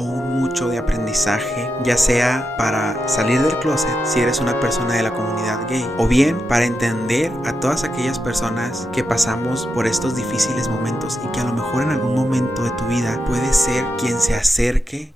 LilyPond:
<<
  \new Staff \with { instrumentName = "Trumpet" } { \time 4/4 \key des \major \tempo 4 = 83 f''4 ees''2 f''4 | ees''4 c''4 des''4 des''8 c''8 | bes'8 des''8 c''8 bes'8 aes'4. c''8 | bes'2 c''4 aes'4 |
\key f \minor c''8 r8 c''4 bes'2 | }
  \new Staff \with { instrumentName = "Flugelhorn" } { \time 4/4 \key des \major f'4 ges'4 aes'8 bes'8 aes'8 ges'8 | aes'8 bes'8 aes'8 ges'8 f'4 aes'4 | r1 | r1 |
\key f \minor aes'8 c''8 bes'8 aes'8 g'4. bes'8 | }
  \new Staff \with { instrumentName = "Trombone" } { \clef bass \time 4/4 \key des \major des8 f8 ees8 des8 c4. ees8 | c4 ees4 des8 ges8 f4 | ges4 ges4 f2 | ges8 bes8 ges8 f8 ees4. ges8 |
\key f \minor aes4. r8 c'4 bes4 | }
  \new Staff \with { instrumentName = "Tuba" } { \clef bass \time 4/4 \key des \major r1 | r1 | ges,8 aes,8 bes,8 c8 des8 c8 bes,8 aes,8 | ges,8 f,8 ees,8 ges,8 aes,8 bes,8 c8 aes,8 |
\key f \minor f,8 aes,8 g,8 f,8 ees,8 r8 g,8 f,8 | }
>>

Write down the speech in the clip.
un mucho de aprendizaje, ya sea para salir del closet si eres una persona de la comunidad gay, o bien para entender a todas aquellas personas que pasamos por estos difíciles momentos y que a lo mejor en algún momento de tu vida puede ser quien se acerque